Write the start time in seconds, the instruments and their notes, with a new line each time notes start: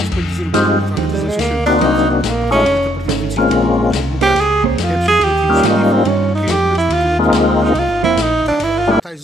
Already playing: tonewheel organ F#2
0.12 tonewheel organ F2, kick, crash
0.54 tonewheel organ G2 G#3 C4 D#4 F4 G4, hollow-body jazz guitar F3 G#3 D#4 G4, snare, hi-hat pedal, ride
0.96 tonewheel organ D#2, hollow-body jazz guitar F3 G#3 D#4 G4, ride
1.13 tenor saxophone G3
1.23 tonewheel organ D#2
1.27 tenor saxophone G#3
1.38 tonewheel organ D2, tenor saxophone A#3, snare, hi-hat pedal, ride
1.66 tonewheel organ A#3 C4 D4 D#4 F#4, tenor saxophone D4, ride
1.81 tonewheel organ C2, hollow-body jazz guitar F#3 A#3 D#4, tenor saxophone D#4, ride
2.11 tenor saxophone F#3
2.23 tonewheel organ A#1, snare, hi-hat pedal, ride
2.28 tenor saxophone A#3
2.51 tonewheel organ G#3 A3 C#4 D#4 F4, tenor saxophone C#4
2.66 tonewheel organ F1, ride
3.08 tonewheel organ G#1, hollow-body jazz guitar D#3 A3 C#4, snare, hi-hat pedal, ride
3.36 tonewheel organ G#3 A#3 C4 C#4 F4, ride
3.50 tonewheel organ A#1, ride
3.92 tonewheel organ C2, snare, hi-hat pedal, ride
4.21 hollow-body jazz guitar A#3 C#4 G#4 C5, tenor saxophone G4, ride
4.35 tonewheel organ C#2, snare, ride
4.41 tenor saxophone G#4
4.64 hollow-body jazz guitar A#3 C#4 G#4 C5, tenor saxophone C4, kick
4.78 tonewheel organ F2, snare, hi-hat pedal, ride
4.83 tenor saxophone F4
5.06 tenor saxophone G#4, ride
5.20 tonewheel organ D#2, ride
5.24 tenor saxophone G4
5.49 tonewheel organ G3 A#3 C#4 D#4 F4
5.63 tonewheel organ G#2, hollow-body jazz guitar D#3 G3 C#4 F4, tenor saxophone D#4, snare, hi-hat pedal, ride
5.92 tenor saxophone C4
6.05 tonewheel organ G2, hollow-body jazz guitar D#3 G3 C#4 F4, tenor saxophone C#4, ride
6.35 tenor saxophone D#4
6.47 tonewheel organ F2, tenor saxophone G4, snare, hi-hat pedal, ride
6.75 tenor saxophone E4, ride
6.89 tonewheel organ D#2, ride
6.93 tenor saxophone F4
7.19 tonewheel organ G#3 A#3 C4 D#4 F4, tenor saxophone G#3
7.32 tonewheel organ D2, snare, hi-hat pedal, ride
7.38 tenor saxophone C4
7.63 tenor saxophone D#4
7.74 tonewheel organ C2, ride
7.79 tenor saxophone F4
7.89 tonewheel organ G#1
8.03 tonewheel organ F1, hollow-body jazz guitar F3 A#3 C4, tenor saxophone E4
8.17 tonewheel organ A#1, snare, hi-hat pedal, ride
8.22 tenor saxophone D#4
8.44 tonewheel organ A#1
8.48 tenor saxophone D4
8.60 tonewheel organ G1, ride
8.64 tenor saxophone E4
8.78 tenor saxophone F4
8.87 tonewheel organ G3 A3 A#3 D4 F4
8.92 tenor saxophone E4